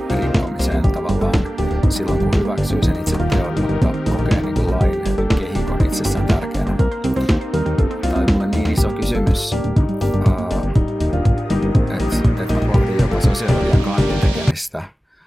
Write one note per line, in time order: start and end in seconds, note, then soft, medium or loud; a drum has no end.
0.00 2.78 A#3 medium
0.00 0.82 C4 medium
0.00 0.82 D#4 medium
0.10 0.19 C2 medium
0.10 0.20 A#3 medium
0.10 0.20 D#4 medium
0.10 0.74 F4 medium
0.10 0.20 G4 medium
0.10 0.20 C5 medium
0.10 open hi-hat medium
0.22 0.31 C2 medium
0.22 0.36 A#3 medium
0.22 0.36 D#4 medium
0.22 0.36 G4 medium
0.22 0.36 C5 loud
0.22 closed hi-hat soft
0.34 0.43 C2 loud
0.34 kick loud
0.34 snare loud
0.34 open hi-hat medium
0.47 closed hi-hat soft
0.59 0.68 C2 medium
0.59 0.73 A#3 medium
0.59 0.73 D#4 medium
0.59 0.73 G4 medium
0.59 0.73 C5 loud
0.59 open hi-hat medium
0.72 0.81 C2 medium
0.72 closed hi-hat soft
0.84 0.93 G1 loud
0.84 0.94 G3 medium
0.84 2.80 D4 medium
0.84 6.75 G4 medium
0.84 1.15 G4 medium
0.84 kick loud
0.84 closed hi-hat medium
0.96 1.08 G4 medium
0.96 closed hi-hat soft
1.09 1.18 G1 medium
1.09 1.20 G3 loud
1.09 open hi-hat medium
1.21 1.30 G1 medium
1.21 1.31 G3 loud
1.21 1.52 A4 medium
1.21 closed hi-hat soft
1.34 1.42 D1 loud
1.34 1.40 D4 loud
1.34 kick loud
1.34 snare loud
1.34 closed hi-hat medium
1.46 1.56 G4 medium
1.46 closed hi-hat soft
1.58 1.67 D1 medium
1.58 1.68 D3 medium
1.58 1.79 G4 medium
1.58 open hi-hat medium
1.71 1.80 D1 medium
1.71 1.83 D4 medium
1.71 closed hi-hat soft
1.83 1.92 G1 loud
1.83 1.93 C4 medium
1.83 2.04 D#4 medium
1.83 kick loud
1.83 closed hi-hat medium
1.96 2.05 G3 loud
1.96 closed hi-hat soft
2.08 2.17 G1 loud
2.08 2.20 C4 medium
2.08 2.72 G4 medium
2.08 open hi-hat medium
2.20 2.29 G1 medium
2.20 2.30 G3 loud
2.20 closed hi-hat soft
2.33 2.42 G1 loud
2.33 2.45 G3 medium
2.33 kick loud
2.33 snare loud
2.33 closed hi-hat medium
2.45 2.57 A#3 loud
2.45 closed hi-hat soft
2.58 2.66 G1 medium
2.58 2.67 D3 medium
2.58 open hi-hat loud
2.70 2.79 G1 medium
2.70 2.82 C4 medium
2.70 closed hi-hat soft
2.82 2.91 D#1 loud
2.82 2.92 D#3 medium
2.82 4.79 D#3 medium
2.82 3.13 D#4 medium
2.82 4.79 D#4 medium
2.82 4.79 A#4 medium
2.82 kick loud
2.82 closed hi-hat medium
2.95 3.07 D#4 medium
2.95 closed hi-hat soft
3.07 3.16 D#1 medium
3.07 3.18 D#3 loud
3.07 open hi-hat loud
3.19 3.28 D#1 medium
3.19 3.29 D#3 loud
3.19 3.50 F4 medium
3.19 closed hi-hat soft
3.32 3.41 G1 loud
3.32 3.38 A#3 loud
3.32 kick loud
3.32 snare loud
3.32 closed hi-hat medium
3.44 3.54 D#4 medium
3.44 closed hi-hat soft
3.56 3.66 G1 medium
3.56 3.67 A#2 medium
3.56 3.77 D#4 medium
3.56 open hi-hat loud
3.69 3.78 G1 medium
3.69 3.81 A#3 medium
3.69 closed hi-hat soft
3.81 3.90 A#1 loud
3.81 3.91 A3 medium
3.81 4.02 C4 medium
3.81 kick loud
3.81 closed hi-hat medium
3.94 4.04 D#3 loud
3.94 closed hi-hat soft
4.06 4.15 A#1 loud
4.06 4.18 A3 medium
4.06 4.71 D#4 medium
4.06 open hi-hat loud
4.19 4.28 A#1 medium
4.19 4.28 D#3 loud
4.19 closed hi-hat soft
4.31 4.40 A#1 loud
4.31 4.43 D#3 medium
4.31 kick loud
4.31 snare loud
4.31 open hi-hat medium
4.43 4.55 G3 loud
4.43 closed hi-hat soft
4.56 4.65 A#1 medium
4.56 4.66 A#2 medium
4.56 open hi-hat loud
4.68 4.77 A#1 medium
4.68 4.80 A3 medium
4.68 closed hi-hat soft
4.81 4.90 G1 loud
4.81 4.91 G3 medium
4.81 8.73 A#3 medium
4.81 6.77 D4 medium
4.81 5.12 G4 medium
4.81 kick loud
4.81 closed hi-hat medium
4.93 5.05 G4 medium
4.93 closed hi-hat soft
5.06 5.14 G1 loud
5.06 5.17 G3 loud
5.06 open hi-hat loud
5.18 5.27 G1 medium
5.18 5.28 G3 loud
5.18 5.49 A4 medium
5.18 closed hi-hat soft
5.30 5.39 D1 loud
5.30 5.36 D4 loud
5.30 kick loud
5.30 snare loud
5.30 closed hi-hat medium
5.43 5.52 G4 medium
5.43 closed hi-hat soft
5.55 5.64 D1 medium
5.55 5.65 D3 medium
5.55 5.76 G4 medium
5.55 open hi-hat loud
5.68 5.76 D1 medium
5.68 5.79 D4 medium
5.68 closed hi-hat soft
5.80 5.89 G1 loud
5.80 5.90 C4 medium
5.80 6.01 D#4 medium
5.80 kick loud
5.80 closed hi-hat medium
5.92 6.02 G3 loud
5.92 closed hi-hat soft
6.05 6.14 G1 medium
6.05 6.17 C4 medium
6.05 6.69 G4 medium
6.05 open hi-hat loud
6.17 6.26 G1 medium
6.17 6.27 G3 loud
6.17 closed hi-hat soft
6.30 6.38 G1 loud
6.30 6.41 G3 medium
6.30 kick loud
6.30 snare loud
6.30 closed hi-hat medium
6.42 6.54 A#3 loud
6.42 closed hi-hat soft
6.54 6.63 G1 medium
6.54 6.64 D3 medium
6.54 open hi-hat loud
6.67 6.76 G1 medium
6.67 6.78 C4 medium
6.67 closed hi-hat soft
6.79 6.88 C2 loud
6.79 6.89 C4 medium
6.79 8.75 C4 medium
6.79 8.76 D#4 medium
6.79 7.10 A#4 medium
6.79 kick loud
6.79 closed hi-hat medium
6.91 7.03 C5 medium
6.91 closed hi-hat soft
7.04 7.13 C2 medium
7.04 7.15 C4 loud
7.04 open hi-hat loud
7.16 7.25 C2 medium
7.16 7.26 C4 loud
7.16 7.47 C5 medium
7.16 closed hi-hat soft
7.29 7.38 D#2 loud
7.29 7.35 G4 loud
7.29 kick loud
7.29 snare loud
7.29 closed hi-hat medium
7.41 7.51 C5 medium
7.41 closed hi-hat soft
7.53 7.62 D#2 medium
7.53 7.63 G3 medium
7.53 7.74 A#4 medium
7.53 open hi-hat loud
7.66 7.75 D#2 medium
7.66 7.78 G4 medium
7.66 closed hi-hat soft
7.78 7.87 G1 loud
7.78 7.88 F4 medium
7.78 7.99 A4 medium
7.78 kick loud
7.78 closed hi-hat medium
7.91 8.00 C4 loud
7.91 closed hi-hat soft
8.03 8.12 C2 loud
8.03 8.15 F4 medium
8.03 8.68 F4 medium
8.03 snare soft
8.03 open hi-hat loud
8.15 8.24 C2 medium
8.15 8.25 C4 loud
8.15 closed hi-hat soft
8.28 8.37 D#2 loud
8.28 8.40 C4 medium
8.28 kick loud
8.28 snare loud
8.28 open hi-hat medium
8.40 8.52 D#4 loud
8.40 closed hi-hat soft
8.52 8.62 D#2 medium
8.52 8.62 G3 medium
8.52 snare medium
8.52 open hi-hat loud
8.65 8.74 D#2 medium
8.65 8.77 F4 medium
8.65 snare medium
8.65 closed hi-hat soft
8.77 8.86 G1 loud
8.77 8.87 G3 medium
8.77 9.08 A#3 medium
8.77 14.51 G4 medium
8.77 9.08 G4 loud
8.77 10.74 D5 medium
8.77 12.70 G5 medium
8.77 10.74 D6 medium
8.77 kick loud
8.77 closed hi-hat medium
8.77 mid tom soft
8.77 riser medium
8.89 9.01 G4 medium
8.89 closed hi-hat soft
9.02 9.11 G1 medium
9.02 9.13 G3 loud
9.02 9.25 A#3 medium
9.02 9.25 D4 medium
9.02 9.25 G4 medium
9.02 9.25 D5 medium
9.02 open hi-hat loud
9.14 9.24 G1 medium
9.14 9.24 G3 loud
9.14 9.46 F4 medium
9.14 9.46 A4 medium
9.14 closed hi-hat soft
9.27 9.36 D1 loud
9.27 9.33 D4 loud
9.27 kick loud
9.27 closed hi-hat medium
9.27 mid tom soft
9.39 9.49 G4 medium
9.39 closed hi-hat soft
9.52 9.61 D1 medium
9.52 9.61 D3 medium
9.52 9.66 A#3 medium
9.52 9.73 A#3 medium
9.52 9.66 D4 medium
9.52 9.66 G4 medium
9.52 9.73 G4 medium
9.52 9.66 D5 loud
9.52 open hi-hat loud
9.64 9.73 D1 medium
9.64 9.76 D4 medium
9.64 closed hi-hat soft
9.76 9.85 G1 loud
9.76 9.97 G3 medium
9.76 9.86 C4 medium
9.76 9.97 D#4 medium
9.76 kick loud
9.76 closed hi-hat medium
9.76 mid tom soft
9.89 9.99 G3 loud
9.89 closed hi-hat soft
10.01 10.10 G1 medium
10.01 10.66 A#3 medium
10.01 10.12 A#3 medium
10.01 10.13 C4 medium
10.01 10.12 D4 medium
10.01 10.66 G4 medium
10.01 10.12 G4 medium
10.01 10.12 D5 medium
10.01 open hi-hat loud
10.14 10.23 G1 medium
10.14 10.23 G3 loud
10.14 10.28 A#3 medium
10.14 10.28 D4 medium
10.14 10.28 G4 medium
10.14 10.28 D5 loud
10.14 closed hi-hat soft
10.26 10.35 G1 loud
10.26 10.38 G3 medium
10.26 kick loud
10.26 closed hi-hat medium
10.26 mid tom medium
10.38 10.50 A#3 loud
10.38 closed hi-hat soft
10.51 10.60 G1 medium
10.51 10.61 D3 medium
10.51 10.65 A#3 medium
10.51 10.65 D4 medium
10.51 10.65 G4 medium
10.51 10.65 D5 loud
10.51 open hi-hat loud
10.63 10.72 G1 medium
10.63 10.75 C4 medium
10.63 closed hi-hat soft
10.75 10.85 D#1 loud
10.75 10.85 D#3 medium
10.75 11.07 G3 medium
10.75 11.06 D#4 medium
10.75 12.72 A#4 medium
10.75 12.72 D#6 medium
10.75 kick loud
10.75 closed hi-hat medium
10.75 mid tom medium
10.88 11.00 D#4 medium
10.88 closed hi-hat soft
11.00 11.09 D#1 medium
11.00 11.11 D#3 loud
11.00 11.23 A#3 medium
11.00 11.23 D#4 medium
11.00 11.23 G4 medium
11.00 11.23 D#5 medium
11.00 open hi-hat loud
11.13 11.22 D#1 medium
11.13 11.23 D#3 loud
11.13 11.44 D4 medium
11.13 11.44 F4 medium
11.13 closed hi-hat soft
11.25 11.34 G1 loud
11.25 11.31 A#3 loud
11.25 kick loud
11.25 closed hi-hat medium
11.25 mid tom medium
11.38 11.47 D#4 medium
11.38 closed hi-hat soft
11.50 11.59 G1 medium
11.50 11.60 A#2 medium
11.50 11.71 G3 medium
11.50 11.64 A#3 medium
11.50 11.64 D#4 medium
11.50 11.71 D#4 medium
11.50 11.64 G4 medium
11.50 11.64 D#5 loud
11.50 open hi-hat loud
11.62 11.71 G1 medium
11.62 closed hi-hat soft
11.75 11.84 A#1 loud
11.75 11.96 D#3 medium
11.75 11.85 A3 medium
11.75 11.96 C4 medium
11.75 kick loud
11.75 closed hi-hat medium
11.75 mid tom medium
11.87 11.97 D#3 loud
11.87 closed hi-hat soft
12.00 12.09 A#1 medium
12.00 12.64 G3 medium
12.00 12.11 A3 medium
12.00 12.10 A#3 medium
12.00 12.64 D#4 medium
12.00 12.10 D#4 medium
12.00 12.10 G4 medium
12.00 12.10 D#5 medium
12.00 open hi-hat loud
12.12 12.21 A#1 medium
12.12 12.22 D#3 loud
12.12 12.26 A#3 medium
12.12 12.26 D#4 medium
12.12 12.26 G4 medium
12.12 12.26 D#5 loud
12.12 closed hi-hat soft
12.24 12.33 A#1 loud
12.24 12.36 D#3 medium
12.24 kick loud
12.24 closed hi-hat medium
12.24 mid tom medium
12.37 12.49 G3 loud
12.37 closed hi-hat soft
12.49 12.58 A#1 loud
12.49 12.59 A#2 medium
12.49 12.63 A#3 medium
12.49 12.63 D#4 medium
12.49 12.63 G4 medium
12.49 12.63 D#5 loud
12.49 open hi-hat loud
12.62 12.71 A#1 medium
12.62 12.74 A3 medium
12.62 closed hi-hat soft
12.74 12.83 G1 loud
12.74 12.84 G3 medium
12.74 13.05 A#3 medium
12.74 13.05 G4 loud
12.74 14.51 D5 medium
12.74 14.51 G5 medium
12.74 14.51 D6 medium
12.74 kick loud
12.74 closed hi-hat medium
12.74 mid tom medium
12.87 12.98 G4 medium
12.87 closed hi-hat soft
12.99 13.08 G1 medium
12.99 13.10 G3 loud
12.99 13.21 A#3 medium
12.99 13.21 D4 medium
12.99 13.21 G4 medium
12.99 13.21 D5 medium
12.99 open hi-hat loud
12.99 mid tom medium
13.11 13.20 G1 medium
13.11 13.21 G3 loud
13.11 13.42 F4 medium
13.11 13.42 A4 medium
13.11 closed hi-hat soft
13.24 13.33 D1 loud
13.24 13.30 D4 loud
13.24 kick loud
13.24 closed hi-hat medium
13.24 mid tom medium
13.36 13.46 G4 medium
13.36 closed hi-hat soft
13.48 13.57 D1 medium
13.48 13.58 D3 medium
13.48 13.62 A#3 loud
13.48 13.69 A#3 medium
13.48 13.63 D4 medium
13.48 13.63 G4 medium
13.48 13.69 G4 medium
13.48 13.62 D5 loud
13.48 open hi-hat loud
13.48 mid tom medium
13.61 13.70 D1 medium
13.61 13.73 D4 medium
13.61 closed hi-hat soft
13.73 13.82 G1 loud
13.73 13.94 G3 medium
13.73 13.83 C4 medium
13.73 13.94 D#4 medium
13.73 kick loud
13.73 closed hi-hat medium
13.73 mid tom medium
13.85 13.95 G3 loud
13.85 closed hi-hat soft
13.98 14.07 G1 loud
13.98 14.51 A#3 medium
13.98 14.09 A#3 medium
13.98 14.10 C4 medium
13.98 14.09 D4 medium
13.98 14.51 G4 medium
13.98 14.09 G4 medium
13.98 14.09 D5 medium
13.98 open hi-hat medium
13.98 mid tom medium
14.10 14.19 G1 medium
14.10 14.20 G3 loud
14.10 14.25 A#3 medium
14.10 14.25 D4 medium
14.10 14.25 G4 medium
14.10 14.25 D5 loud
14.10 closed hi-hat soft
14.23 14.32 G1 loud
14.23 14.35 G3 medium
14.23 kick loud
14.23 closed hi-hat medium
14.23 mid tom medium
14.35 14.47 A#3 loud
14.35 closed hi-hat soft
14.47 14.51 G1 medium
14.47 14.51 D3 medium
14.47 open hi-hat loud
14.47 mid tom medium